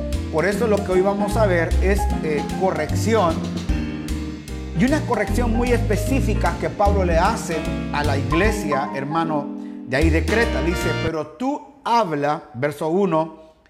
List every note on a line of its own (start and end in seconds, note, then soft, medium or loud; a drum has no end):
0.00 0.11 C2 medium
0.00 0.48 E3 soft
0.00 0.49 A#3 soft
0.00 0.49 D4 soft
0.00 0.12 D5 medium
0.12 0.51 E2 medium
0.12 0.40 C3 medium
0.12 0.40 G3 medium
0.12 0.41 A#3 medium
0.12 0.41 E4 medium
0.12 kick soft
0.12 hi-hat pedal medium
0.12 ride medium
0.38 ride soft
0.51 0.90 F2 medium
0.51 0.79 F3 medium
0.51 1.14 G3 soft
0.51 1.15 G#3 soft
0.51 0.80 C4 medium
0.51 1.15 D#4 medium
0.51 0.81 D#4 medium
0.51 kick soft
0.51 ride medium
0.55 0.81 G#4 medium
0.77 0.92 F5 medium
0.77 ride medium
0.91 1.16 D#2 medium
0.91 1.19 F3 medium
0.91 1.19 C4 medium
0.91 1.20 D#4 medium
0.91 1.20 G#4 medium
0.91 1.19 G5 medium
0.91 kick soft
0.91 hi-hat pedal medium
1.17 1.69 F3 loud
1.17 1.30 G3 soft
1.17 1.31 G#3 soft
1.17 1.69 C4 medium
1.17 1.69 D#4 medium
1.17 1.31 D#4 medium
1.17 1.68 G#4 loud
1.17 1.56 G#5 medium
1.17 muted upright bass stroke soft
1.31 1.69 A#1 medium
1.31 1.59 F3 soft
1.31 1.59 C4 soft
1.31 1.60 D#4 soft
1.31 1.60 G#4 soft
1.31 kick soft
1.31 ride medium
1.59 1.66 F5 medium
1.70 2.09 C2 medium
1.70 1.98 F3 medium
1.70 1.99 C4 medium
1.70 1.99 D#4 medium
1.70 1.99 G#4 medium
1.70 kick soft
1.70 snare soft
1.70 hi-hat pedal medium
1.70 ride medium
1.97 2.11 G#5 medium
1.97 kick medium
1.97 ride soft
2.09 2.49 D2 medium
2.09 2.38 D3 soft
2.09 2.85 F3 soft
2.09 2.71 F3 medium
2.09 2.86 G#3 soft
2.09 2.86 C4 medium
2.09 2.71 C4 medium
2.09 2.39 C4 medium
2.09 2.71 D4 medium
2.09 2.39 F4 medium
2.09 2.71 G#4 loud
2.09 2.37 F5 medium
2.09 ride medium
2.14 2.40 G#4 medium
2.36 2.50 G#5 medium
2.36 snare medium
2.49 2.88 F2 medium
2.49 2.77 D3 medium
2.49 2.78 C4 medium
2.49 2.78 F4 medium
2.49 2.79 G#4 medium
2.49 2.77 G5 medium
2.49 kick soft
2.49 hi-hat pedal medium
2.49 ride medium
2.76 2.90 F5 medium
2.76 ride soft
2.88 3.17 G2 soft
2.88 3.28 G2 medium
2.88 3.17 F3 soft
2.88 3.52 F3 soft
2.88 3.52 B3 soft
2.88 3.18 B3 soft
2.88 3.53 D4 medium
2.88 3.18 D4 soft
2.88 kick soft
2.88 ride medium
3.03 snare soft
3.14 3.24 F3 medium
3.14 3.24 B3 medium
3.14 3.24 D4 medium
3.14 3.25 G4 medium
3.14 snare soft
3.28 3.67 F2 medium
3.28 3.56 G2 medium
3.28 3.57 F3 medium
3.28 3.57 B3 medium
3.28 3.58 D4 medium
3.28 snare medium
3.28 hi-hat pedal medium
3.42 snare medium
3.55 snare medium
3.68 4.07 D#2 medium
3.68 3.96 C3 soft
3.68 4.32 D#3 soft
3.68 4.30 D#3 medium
3.68 3.97 G3 medium
3.68 4.30 A#3 medium
3.68 4.32 A#3 soft
3.68 3.97 A#3 medium
3.68 4.30 C4 medium
3.68 4.32 D4 medium
3.68 3.98 D#4 medium
3.68 4.30 G4 medium
3.68 kick medium
3.68 crash medium
4.08 4.47 D2 medium
4.08 4.36 C3 medium
4.08 4.36 G3 medium
4.08 4.37 A#3 medium
4.08 4.37 D#4 medium
4.08 kick soft
4.08 hi-hat pedal medium
4.08 ride medium
4.48 4.87 C2 medium
4.48 4.75 C3 soft
4.48 4.76 G3 medium
4.48 4.77 A#3 medium
4.48 4.77 D#4 medium
4.48 kick soft
4.48 ride medium
4.74 4.84 D#3 medium
4.74 4.84 A#3 medium
4.74 4.84 C4 medium
4.74 4.84 G4 medium
4.87 5.12 A#1 medium
4.87 5.16 C3 medium
4.87 5.16 G3 medium
4.87 5.16 A#3 medium
4.87 5.17 D#4 medium
4.87 kick soft
4.87 hi-hat pedal medium
4.87 ride medium
5.13 5.28 G5 medium
5.13 muted upright bass stroke soft
5.13 ride soft
5.27 5.66 F1 medium
5.27 5.55 F2 soft
5.27 5.56 D#3 soft
5.27 5.88 F3 medium
5.27 5.90 G3 medium
5.27 5.90 G#3 soft
5.27 5.56 G#3 medium
5.27 5.88 C4 medium
5.27 5.57 C4 medium
5.27 5.88 D#4 medium
5.27 5.91 D#4 medium
5.27 5.88 F4 medium
5.27 5.55 D#5 medium
5.27 kick soft
5.27 ride medium
5.54 5.67 G5 medium
5.66 6.05 G#1 medium
5.66 5.95 F2 medium
5.66 5.95 D#3 medium
5.66 5.96 G#3 medium
5.66 5.96 C4 medium
5.66 kick soft
5.66 hi-hat pedal medium
5.66 ride medium
5.71 5.94 F5 medium
5.93 6.08 D#5 medium
5.93 snare soft
5.93 ride soft
6.06 6.45 A#1 medium
6.06 6.34 A#2 soft
6.06 6.35 F3 soft
6.06 6.82 G#3 soft
6.06 6.35 G#3 soft
6.06 6.83 C4 soft
6.06 6.83 D4 soft
6.06 kick soft
6.06 ride medium
6.10 6.36 D4 soft
6.34 6.43 F3 medium
6.34 6.43 A#3 medium
6.34 6.43 D4 medium
6.34 6.43 A#4 loud
6.46 6.70 D2 medium
6.46 6.74 A#2 medium
6.46 6.74 F3 medium
6.46 6.75 G#3 medium
6.46 6.75 D4 medium
6.46 kick soft
6.46 hi-hat pedal medium
6.46 ride medium
6.71 muted upright bass stroke soft
6.85 7.24 D#2 medium
6.85 7.13 D#3 medium
6.85 7.62 F3 medium
6.85 7.62 G3 soft
6.85 7.14 A#3 medium
6.85 7.14 D4 medium
6.85 7.62 D4 medium
6.85 7.15 G4 medium
6.85 kick soft
6.85 snare soft
6.85 ride medium
7.12 kick medium
7.25 7.64 D2 medium
7.25 7.53 D#3 medium
7.25 7.53 A#3 medium
7.25 7.53 D4 medium
7.25 7.54 G4 medium
7.25 kick soft
7.25 hi-hat pedal medium
7.25 ride medium
7.51 8.02 A#3 loud
7.51 8.02 C#4 loud
7.51 8.02 E4 loud
7.51 snare soft
7.51 ride medium
7.64 8.03 C2 medium
7.64 7.92 C3 medium
7.64 7.92 E3 medium
7.64 8.41 E3 soft
7.64 7.93 A#3 medium
7.64 8.41 A#3 soft
7.64 8.41 C#4 medium
7.64 7.94 C#4 medium
7.64 kick soft
7.64 ride medium
8.04 8.43 G2 medium
8.04 8.32 C3 medium
8.04 8.32 E3 medium
8.04 8.33 A#3 medium
8.04 8.33 C#4 medium
8.04 kick soft
8.04 snare soft
8.04 hi-hat pedal medium
8.04 ride medium
8.30 8.45 C6 medium
8.30 kick medium
8.30 ride soft
8.44 9.19 G3 medium
8.44 9.20 G#3 soft
8.44 9.20 D#4 medium
8.44 8.71 G#5 medium
8.44 kick medium
8.44 crash medium
8.72 8.84 C6 medium
8.87 9.10 A#5 medium
9.11 9.19 G#5 medium
9.23 9.98 G#3 soft
9.23 9.99 B3 soft
9.23 9.99 D4 medium
10.00 10.40 D#2 medium
10.00 10.29 D#3 medium
10.00 10.29 A#3 medium
10.00 10.30 D4 medium
10.00 10.30 G4 medium
10.00 kick soft
10.00 ride medium
10.27 10.65 G3 medium
10.27 10.65 A#3 medium
10.27 10.66 A#3 medium
10.27 10.65 D#4 medium
10.27 10.66 D#4 medium
10.27 10.66 G4 medium
10.27 10.66 D5 medium
10.27 snare loud
10.27 ride medium
10.41 10.80 C2 medium
10.41 10.69 D#3 medium
10.41 10.69 A#3 medium
10.41 10.70 D4 medium
10.41 10.70 G4 medium
10.41 hi-hat pedal medium
10.70 11.08 A#3 medium
10.70 11.08 D#4 medium
10.70 11.08 F4 medium
10.70 11.08 A#4 medium
10.70 11.08 D5 loud
10.70 11.08 F5 loud
10.81 11.08 A#1 medium
10.81 11.08 D#3 medium
10.81 11.08 A#3 soft
10.81 11.08 D4 medium
10.81 11.08 G4 medium
10.81 kick soft
10.81 ride medium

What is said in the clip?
Por eso lo que hoy vamos a ver es eh, corrección y una corrección muy específica que Pablo le hace a la iglesia, hermano, de ahí decreta. Dice, pero tú habla, verso 1,